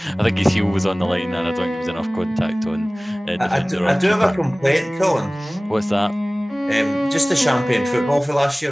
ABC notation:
X:1
M:3/4
L:1/8
Q:1/4=68
K:F#m
V:1 name="Cello" clef=bass
[F,,F,]2 B,2 A,2 | G, F,3 E, D, | G,2 C2 B,2 |]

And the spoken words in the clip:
I think his heel was on the line, and I don't think there was enough contact on. Uh, I, I, do, I do have a complaint, Colin. What's that? Um, just the champagne football for last year.